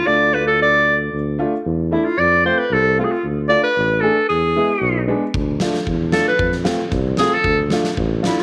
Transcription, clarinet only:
X:1
M:2/4
L:1/16
Q:1/4=114
K:none
V:1 name="Clarinet"
d2 B A d3 z | z6 E F | d2 c B A2 F/2 ^G/2 F | z2 d B3 A2 |
^G6 z2 | z6 A B- | B z4 z ^G A- | A z4 z E F |]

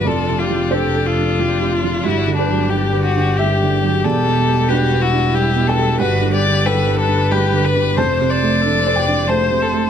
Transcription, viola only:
X:1
M:3/4
L:1/8
Q:1/4=91
K:G
V:1 name="Viola"
=F G A A G F | F G4- G | G2 F E3 | F G A B3 |
c c A d c2 |]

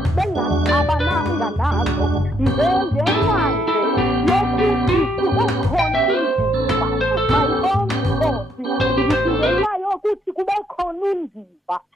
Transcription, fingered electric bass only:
X:1
M:4/4
L:1/16
Q:1/4=99
K:Amix
V:1 name="Fingered electric bass" clef=bass
E,,, z2 E,,2 E,,,2 z3 E,,,2 D,,, E,,, F,,, ^G,,, | A,,, z2 A,,2 A,,,2 z3 A,,,2 A,,,4 | A,,, z2 A,,2 A,,,2 z3 A,,,2 A,,,4 | A,,, z2 A,,2 A,,,2 z3 A,,,2 A,,,4 |]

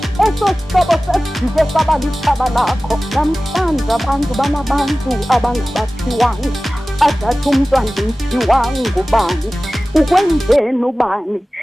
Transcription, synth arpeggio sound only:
X:1
M:4/4
L:1/16
Q:1/4=136
K:Cm
V:1 name="Synth arpeggio sound" clef=bass
G, F, D z G, z F, G, A, z D G E G, G, z | G, F, D z G, z F, G, A, z D G E G, G, z | G, F, D z G, z F, G, A, z D G E G, G z | G, F, D z G, z F, G, A, z D G E G, G z |
G, F, D z G, z F, G, A, z D G E G, G z | G, F, D z G, z F, G, A, z D G E G, G z |]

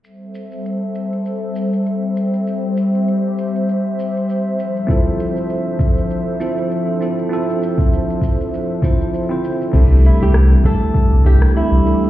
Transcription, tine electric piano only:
X:1
M:4/4
L:1/16
Q:"Swing 16ths" 1/4=99
K:C
V:1 name="Tine electric piano"
z16 | z16 | [CEFA]8- [CEFA]2 [CEFA]4 [CEFA]2 | [CEFA]8- [CEFA]2 [CEFc]3 [CEFc]3 |
[DEGA]8- [DEGA]2 [DEGA]4 [DEGA]2 |]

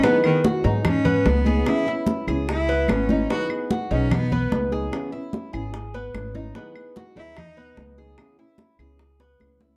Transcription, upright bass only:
X:1
M:4/4
L:1/8
Q:1/4=147
K:G#m
V:1 name="Upright bass" clef=bass
z3 G,,3 C,,2 | z3 C,,3 G,,,2 | z3 B,,,3 C,,2 | z3 G,,,3 G,,,2 |
z3 D,,3 C,,2 | z3 C,,3 C,,2 |]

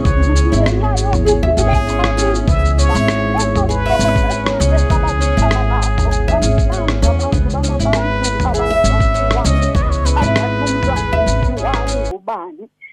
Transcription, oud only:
X:1
M:4/4
L:1/16
Q:"Swing 16ths" 1/4=99
K:C#m
V:1 name="Oud"
B, z C E z4 G e C2 C2 C2 | B, z C E z4 G e C2 C2 C2 | B, z C E z4 G e C2 C2 C2 | B, z C E z4 G e C2 C2 C2 |
B, z C E z4 G e C2 C2 C2 |]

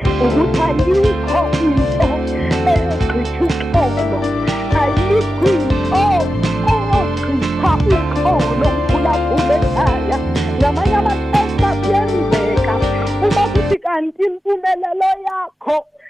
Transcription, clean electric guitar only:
X:1
M:4/4
L:1/8
Q:"Swing 16ths" 1/4=122
K:Dm
V:1 name="Clean electric guitar"
[D,A,CFc]2 [D,A,CFc] [CFc] [A,CFc] [CFc] [D,A,CFc]2 | [D,A,C^FA]2 [D,A,CFA] [CFA] [A,CFA] [CFA] [D,A,CFA] [G,DGB]- | [G,DGB]2 [G,DGB] [DGB] [G,DGB] [DGB] [G,DGB] [F,A,DAc]- | [F,A,DAc]2 [F,A,DAc] [DAc] [A,DAc] [DAc] [F,A,DAc]2 |
[D,A,CFc]2 [D,A,CFc] [CFc] [A,CFc] [CFc] [D,A,CFc]2 | [D,A,C^FA]2 [D,A,CFA] [CFA] [A,CFA] [CFA] [D,A,CFA] [G,DGB]- | [G,DGB]2 [G,DGB] [DGB] [G,DGB] [DGB] [G,DGB] [F,A,CAd] |]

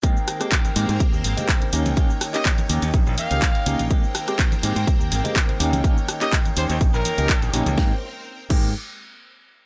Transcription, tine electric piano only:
X:1
M:4/4
L:1/16
Q:"Swing 16ths" 1/4=124
K:Ab
V:1 name="Tine electric piano"
[A,B,CG] z2 [A,B,CG] z2 [A,B,CG] z [A,B,CG] z2 [A,B,CG] z2 [B,DEG]2 | [EG] z2 [B,DEG] z2 [B,DEG] z [B,DEG] z2 [B,DEG] z2 [B,DEG]2 | [A,B,CG] z2 [A,B,CG] z2 [A,B,CG] z [A,B,CG] z2 [A,B,CG] z2 [B,DEG]2 | [B,DEG] z2 [B,DEG] z2 [B,DEG] z [B,DEG] z2 [B,DEG] z2 [B,DEG]2 |
[A,B,CG] z4 z [A,B,CG]2 z8 |]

